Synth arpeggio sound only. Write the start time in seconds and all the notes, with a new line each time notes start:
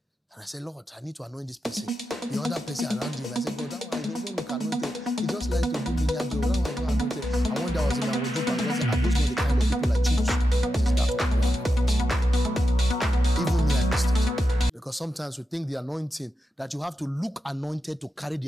1.65 B3
1.77 A3
1.88 B3
2.11 B4
2.22 B3
2.33 A3
2.45 B3
2.68 B4
2.79 B3
2.90 A3
3.01 B3
3.24 B4
3.36 B3
3.47 A3
3.58 B3
3.81 B4
3.92 B3
4.04 A3
4.15 B3
4.38 B4
4.49 B3
4.61 A3
4.72 B3
4.95 B4
5.06 B3
5.18 A3
5.29 B3
5.52 B4
5.63 B3
5.74 A3
5.86 B3
6.09 B4
6.20 B3
6.31 A3
6.42 B3
6.65 B4
6.77 B3
6.88 A3
7.00 B3
7.22 B4
7.33 B3
7.45 A3
7.56 B3
7.79 B4
7.90 B3
8.02 A3
8.13 B3
8.36 B4
8.47 B3
8.59 A3
8.70 B3
8.92 B3
9.04 A3
9.15 B3
9.38 B4
9.50 B3
9.61 A3
9.72 B3
9.95 B4
10.06 B3
10.18 A3
10.29 B3
10.52 B4
10.63 B3
10.74 A3
10.86 B3
11.09 B4
11.20 B3
11.31 A3
11.42 B3
11.65 B4
11.77 B3
11.88 A3
12.00 B3
12.22 B4
12.33 B3
12.45 A3
12.56 B3
12.79 B4
12.90 B3
13.02 A3
13.13 B3
13.36 B4
13.47 B3
13.59 A3
13.70 B3
13.92 B4
14.04 B3
14.15 A3
14.27 B3
14.49 B4
14.61 B3